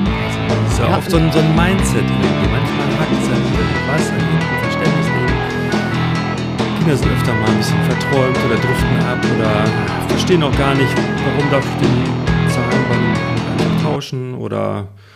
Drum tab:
CC |x---x---x---x---|x---x-----------|x---------------|----------------|
RD |----------------|----------------|--x-x-x-x-x-x-x-|x-x-x-x-x-x-x-x-|
SD |----o-------o---|----o-o-oooooooo|----o-------o---|----o-------o---|
BD |o-----o---o---o-|o-----o---------|o---------------|o---------------|

CC |----------------|----------------|----------------|----------------|
RD |x-x-x-x-x-x-x-x-|x-x-x-x-x-x-x-x-|x-x-x-x-x-x-x-x-|x-x-x-x-x-x-x-x-|
SD |----o-------o---|----o-------o---|----o-------o---|----o-------o---|
BD |o---------------|o---------------|o---------------|o---------------|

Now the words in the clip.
Also es ist ja, ja oft so ein, so ein Mindset irgendwie. Manchmal hakt es an irgendwas, an irgendein Verständnisding. Kinder sind öfter mal ein bisschen verträumt oder driften ab oder verstehen auch gar nicht, warum darf ich denn die Zahlen bei einem Bruch nicht einfach tauschen oder